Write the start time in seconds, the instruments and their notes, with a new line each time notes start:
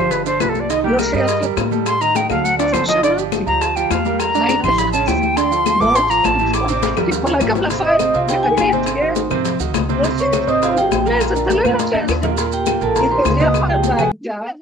Already playing: upright bass G1, grand piano F3 F4 G4, flute C5
0.11 flute B4, high bongo, high conga, low conga, maracas
0.26 grand piano D3 D4 D5, flute C5, high bongo, high conga, maracas
0.40 upright bass C2, grand piano F3 F4 G4, flute B4, high bongo, low bongo, high conga, claves, maracas
0.49 flute A4
0.55 high bongo, high conga, maracas
0.60 flute D5
0.69 grand piano D#3 D#4 D#5, flute D#5, high bongo, maracas
0.84 grand piano G3 G4 A#4, flute G4, high conga
0.99 flute A#4, high bongo, high conga, claves, maracas
1.13 upright bass G2, grand piano G3 G4 A#4, flute D#5, high conga, maracas
1.28 high bongo, high conga, maracas
1.42 grand piano G3 G4 A#4, high conga, maracas
1.57 upright bass A2, high bongo, low bongo, high conga, claves, maracas
1.71 grand piano G3 G4 A4, high conga, maracas
1.86 flute C6, high bongo, high conga, claves, maracas
2.01 grand piano D#3 D#4 D#5, flute A#5, high conga, maracas
2.15 flute G5, high bongo, high conga, maracas
2.30 upright bass D2, grand piano F#3 F#4 A4, flute F5, high bongo, high conga, claves, maracas
2.44 flute F#5, high conga, maracas
2.58 grand piano D3 D4 D5, flute D5, low bongo, maracas
2.73 upright bass G1, grand piano F#3 F#4 A4, flute C5, low bongo, low conga, claves, maracas
2.88 flute D#5, low bongo, low conga, maracas
3.03 grand piano D3 D4 D5, flute D5, high bongo, maracas
3.17 grand piano F3 F4 G4, high conga, maracas
3.32 high bongo, high conga, claves, maracas
3.47 upright bass D2, grand piano F3 F4 G4, flute A#5, high conga, maracas
3.61 flute A5, high bongo, high conga, maracas
3.76 grand piano F3 F4 G4, flute G5, high conga, maracas
3.90 upright bass E2, flute F5, high bongo, low bongo, high conga, claves, maracas
4.05 grand piano G3 G4 A#4, high conga, maracas
4.20 flute A#5, high bongo, high conga, claves, maracas
4.34 grand piano D3 D4 D5, high conga, maracas
4.49 high bongo, high conga, maracas
4.63 upright bass A1, grand piano E3 E4 G4, flute C6, high bongo, high conga, low conga, claves, maracas
4.78 flute B5, high bongo, high conga, low conga, maracas
4.92 grand piano C#3 C#4 C#5, flute A5, high bongo, high conga, maracas
5.07 upright bass D2, grand piano E3 E4 G4, flute G5, high bongo, low bongo, high conga, claves, maracas
5.22 high bongo, high conga, maracas
5.37 grand piano D3 D4 D5, flute C6, high bongo, high conga, maracas
5.51 grand piano F3 F4 A4, high conga, maracas
5.66 high bongo, high conga, claves, maracas
5.80 upright bass A1, grand piano F3 F4 A4, flute D6, high conga, maracas
5.95 flute C6, high bongo, high conga, maracas
6.10 grand piano F3 F4 A4, flute A#5, high conga, maracas
6.24 upright bass A1, flute A5, high bongo, low bongo, high conga, claves, maracas
6.39 grand piano E3 E4 G4, high conga, maracas
6.53 flute D6, high bongo, high conga, claves, maracas
6.68 grand piano C3 C4 C5, high conga, maracas
6.83 high bongo, high conga, maracas
6.97 upright bass D#2, grand piano G3 G4 A#4, high bongo, high conga, low conga, claves, maracas
7.11 high bongo, maracas
7.26 grand piano C#3 C#4 C#5, low bongo, high conga, maracas
7.41 upright bass G#1, grand piano G3 G4 A#4, low bongo, high conga, claves, maracas
7.55 low bongo, high conga, maracas
7.70 grand piano C3 C4 C5, high bongo, high conga, maracas
7.85 vibraphone D#5 D#6, high conga
7.99 grand piano C3 C4 C5, high bongo, high conga, claves, maracas
8.14 upright bass C2, grand piano C3 C4 C5, vibraphone F4 F5, high conga, maracas
8.28 grand piano C3 C4 C5, vibraphone G4 G5, high bongo, high conga, maracas
8.43 grand piano D#3 D#4 G4, vibraphone G#4 G#5, high conga
8.57 upright bass G#1, high bongo, low bongo, high conga, claves, maracas
8.72 grand piano C3 C4 C5, vibraphone C5 C6, high conga, maracas
8.86 high bongo, high conga, claves, maracas
9.01 grand piano D#3 D#4 F#4, high conga
9.16 high bongo, high conga, maracas
9.30 upright bass G#2, grand piano C3 C4 C5, high bongo, high conga, low conga, claves, maracas
9.45 high bongo, high conga, low conga, maracas
9.60 upright bass D2, grand piano D#3 D#4 F#4, high bongo, maracas
9.74 upright bass C#2, high bongo, low bongo, high conga, claves, maracas
9.89 grand piano C3 C4 C5, high bongo, high conga, maracas
10.04 grand piano C3 C4 C5, high bongo, high conga, maracas
10.18 vibraphone C#5 C#6, high conga, maracas
10.33 grand piano C3 C4 C5, high bongo, high conga, claves, maracas
10.47 upright bass G#1, grand piano C3 C4 C5, vibraphone D#5 D#6, maracas
10.62 grand piano C3 C4 C5, vibraphone F4 F5, high bongo, high conga, maracas
10.77 grand piano F3 F4 G#4, vibraphone G4 G5, high conga, maracas
10.91 upright bass A#1, high bongo, low bongo, high conga, claves, maracas
11.06 grand piano A#2 A#3 A#4, vibraphone A#4 A#5, maracas
11.21 high bongo, high conga, claves, maracas
11.35 grand piano D3 D4 F4, high conga, maracas
11.50 high bongo, high conga, maracas
11.64 upright bass F2, grand piano A#2 A#3 A#4, high bongo, high conga, claves, maracas
11.79 high bongo, high conga, maracas
11.94 upright bass F2, grand piano D3 D4 F4, high bongo, high conga
12.08 upright bass D#2, high bongo, low bongo, claves, maracas
12.23 grand piano A#2 A#3 A#4, high bongo, low conga, maracas
12.37 grand piano A#2 A#3 A#4, high bongo, high conga, maracas
12.52 vibraphone G4 G5, high conga, maracas
12.66 grand piano A#2 A#3 A#4, high bongo, high conga, claves, maracas
12.81 upright bass A#1, grand piano A#2 A#3 A#4, vibraphone A4 A5, high conga, maracas
12.96 grand piano A#2 A#3 A#4, vibraphone A#4 A#5, high bongo, high conga, maracas
13.10 grand piano D#3 D#4 G4, vibraphone C5 C6, high conga
13.25 upright bass C#2, high bongo, low bongo, high conga, claves, maracas
13.39 grand piano B2 B3 B4, vibraphone D#5 D#6, high conga, maracas
13.54 high bongo, high conga, claves, maracas
13.68 grand piano F3 F4 G#4, vibraphone G4 G5, high conga
13.83 high bongo, high conga, maracas
13.98 upright bass C#2, grand piano B2 B3 B4, vibraphone G#4 G#5, high bongo, high conga, low conga, claves, maracas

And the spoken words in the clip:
לא שייך לה כלום. זה מה שאמרתי. מה היית? להמשיך לנסות. מה? את יכולה גם לבוא אליהם ולהגיד, כן, לא שייך. מעולה, זה תלוי מה שיגידו לי. היא חוזרת הביתה,